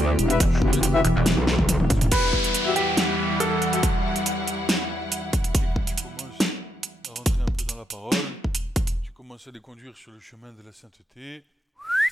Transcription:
Already playing: wobble bass D2, ambient pad E3 B3 G4
0.19 wobble bass E1, closed hi-hat
0.30 brass ensemble E4 B4 E5, closed hi-hat
0.40 wobble bass E1, kick, closed hi-hat
0.62 wobble bass F#1, kick
0.73 closed hi-hat
0.83 closed hi-hat
0.94 brass ensemble E4 B4 E5
1.05 wobble bass E1, closed hi-hat
1.16 wobble bass E1
1.26 snare, closed hi-hat, high tom
1.37 wobble bass B1, high tom
1.47 snare, high tom
1.59 kick, mid tom
1.69 closed hi-hat, mid tom
1.80 wobble bass E1, mid tom
1.90 kick, closed hi-hat, mid tom
2.01 closed hi-hat, mid tom
2.12 ambient pad E2 E3 G3 F#5, string section E4, grand piano B4, kick, closed hi-hat, crash, downlifter
2.23 string section G3
2.33 kick
2.44 closed hi-hat
2.54 closed hi-hat
2.66 brass ensemble F#4 G4 E5
2.76 grand piano G4, closed hi-hat
2.82 string section F#5
2.97 snare, closed hi-hat
3.40 grand piano A4, closed hi-hat
3.62 closed hi-hat
3.73 brass ensemble F#4 G4 E5, closed hi-hat
3.83 kick, closed hi-hat
4.16 closed hi-hat
4.26 closed hi-hat
4.47 closed hi-hat
4.69 snare, closed hi-hat
5.12 closed hi-hat
5.33 kick, closed hi-hat
5.44 closed hi-hat
5.55 kick, closed hi-hat
5.76 kick
5.87 closed hi-hat
5.98 closed hi-hat
6.19 closed hi-hat
6.40 snare, closed hi-hat
6.83 closed hi-hat
7.05 closed hi-hat
7.16 closed hi-hat
7.26 kick, closed hi-hat
7.47 kick
7.59 closed hi-hat
7.69 closed hi-hat
7.90 closed hi-hat
8.12 snare, closed hi-hat
8.44 kick
8.55 closed hi-hat
8.76 kick, closed hi-hat
8.87 closed hi-hat

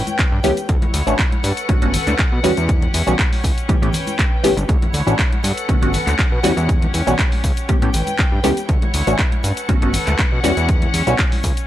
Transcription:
Already playing: string section C#4 B4 G5
0.07 closed hi-hat, high conga, shaker
0.19 kick, clap, closed hi-hat, shaker
0.32 analog synth bass G2
0.44 analog synth bass C#2, analog polysynth E3 A3 B3 C#4 G4, open hi-hat, high conga, shaker
0.57 closed hi-hat, shaker
0.68 analog synth bass D2, string section E4 C#5 F#5, kick, closed hi-hat, shaker
0.82 closed hi-hat, high conga, low conga
0.94 analog synth bass D2, open hi-hat, shaker
1.07 analog synth bass A1, analog polysynth E3 A3 C#4 D4 F#4, closed hi-hat, shaker
1.19 kick, clap, closed hi-hat, shaker
1.32 closed hi-hat, high conga
1.44 analog synth bass G2, string section C#4 A4 B4, open hi-hat, shaker
1.57 closed hi-hat, shaker
1.69 analog synth bass G1, analog polysynth D3 A3 B3 C#4 F#4, kick, closed hi-hat, high conga, shaker
1.82 analog synth bass G1, analog polysynth D3 A3 B3 C#4 F#4, closed hi-hat
1.94 open hi-hat, low conga, shaker
2.07 analog synth bass D2, clap, closed hi-hat, high conga, shaker
2.19 kick, clap, closed hi-hat, shaker
2.32 analog synth bass B2
2.43 analog synth bass E2, analog polysynth E3 G3 B3 C#4 F#4, string section C#4 G4, open hi-hat, high conga, shaker
2.57 analog synth bass E2, closed hi-hat, shaker
2.68 kick, closed hi-hat, shaker
2.82 closed hi-hat, high conga, low conga
2.94 analog synth bass E2, open hi-hat, shaker
3.06 analog synth bass B1, analog polysynth E3 G3 B3 C#4 F#4, closed hi-hat, shaker
3.19 kick, clap, closed hi-hat, shaker
3.32 open hi-hat, high conga
3.44 analog synth bass C#2, kick, open hi-hat, shaker
3.58 closed hi-hat, shaker
3.68 analog polysynth E3 A3 B3 C#4 G4, string section B4 G5, kick, closed hi-hat, high conga, shaker
3.82 analog synth bass A2, analog polysynth E3 A3 B3 C#4 G4, closed hi-hat
3.93 open hi-hat, low conga, shaker
4.07 closed hi-hat, high conga, shaker
4.19 kick, clap, closed hi-hat, shaker
4.43 analog synth bass G1, analog polysynth E3 A3 B3 C#4 G4, open hi-hat, high conga, shaker
4.57 analog synth bass G1, closed hi-hat, shaker
4.69 analog synth bass D2, string section E4 C#5 F#5, kick, closed hi-hat, shaker
4.82 closed hi-hat, high conga, low conga
4.93 analog synth bass D2, open hi-hat, shaker
5.07 analog synth bass A1, analog polysynth E3 A3 C#4 D4 F#4, closed hi-hat, shaker
5.19 kick, clap, closed hi-hat, shaker
5.32 closed hi-hat, high conga
5.43 analog synth bass G2, string section C#4 A4 B4, open hi-hat, shaker
5.57 closed hi-hat, shaker
5.69 analog synth bass G1, analog polysynth D3 A3 B3 C#4 F#4, kick, closed hi-hat, high conga, shaker
5.82 analog synth bass G1, analog polysynth D3 A3 B3 C#4 F#4, closed hi-hat
5.93 open hi-hat, low conga, shaker
6.07 analog synth bass D2, clap, closed hi-hat, high conga, shaker
6.19 kick, clap, closed hi-hat, shaker
6.32 analog synth bass B2
6.43 analog synth bass E2, analog polysynth E3 G3 B3 C#4 F#4, string section G4, open hi-hat, high conga, shaker
6.57 analog synth bass E2, closed hi-hat, shaker
6.69 kick, closed hi-hat, shaker
6.82 closed hi-hat, high conga, low conga
6.94 analog synth bass E2, open hi-hat, shaker
7.07 analog synth bass B1, analog polysynth E3 G3 B3 C#4 F#4, closed hi-hat, shaker
7.19 kick, clap, closed hi-hat, shaker
7.32 open hi-hat, high conga
7.44 analog synth bass C#2, kick, open hi-hat, shaker
7.56 closed hi-hat, shaker
7.69 analog polysynth E3 A3 B3 C#4 G4, string section B4 G5, kick, closed hi-hat, high conga, shaker
7.82 analog synth bass A2, analog polysynth E3 A3 B3 C#4 G4, closed hi-hat
7.94 analog synth bass A1, open hi-hat, low conga, shaker
8.07 closed hi-hat, high conga, shaker
8.19 kick, clap, closed hi-hat, shaker
8.32 analog synth bass G2
8.44 analog synth bass C#2, analog polysynth E3 A3 B3 C#4 G4, open hi-hat, high conga, shaker
8.57 closed hi-hat, shaker
8.69 analog synth bass D2, string section E4 C#5 F#5, kick, closed hi-hat, shaker
8.82 closed hi-hat, high conga, low conga
8.94 analog synth bass D2, open hi-hat, shaker
9.07 analog synth bass A1, analog polysynth E3 A3 C#4 D4 F#4, closed hi-hat, shaker
9.19 kick, clap, closed hi-hat, shaker
9.32 closed hi-hat, high conga
9.43 analog synth bass G2, string section C#4 A4 B4 F#5, open hi-hat, shaker
9.57 closed hi-hat, shaker
9.69 analog synth bass G1, analog polysynth D3 A3 B3 C#4 F#4, kick, closed hi-hat, high conga, shaker
9.82 analog synth bass G1, analog polysynth D3 A3 B3 C#4 F#4, closed hi-hat
9.93 open hi-hat, low conga, shaker
10.07 analog synth bass D2, clap, closed hi-hat, high conga, shaker
10.18 kick, clap, closed hi-hat, shaker
10.32 analog synth bass B2
10.43 analog synth bass E2, analog polysynth E3 G3 B3 C#4 F#4, string section G4, open hi-hat, high conga, shaker
10.57 analog synth bass E2, closed hi-hat, shaker
10.69 kick, closed hi-hat, shaker
10.82 closed hi-hat, high conga, low conga
10.94 analog synth bass E2, open hi-hat, shaker
11.07 analog synth bass B1, analog polysynth E3 G3 B3 C#4 F#4, closed hi-hat, shaker
11.19 kick, clap, closed hi-hat, shaker
11.32 open hi-hat, high conga
11.43 analog synth bass C#2, kick, open hi-hat, shaker
11.57 closed hi-hat, shaker

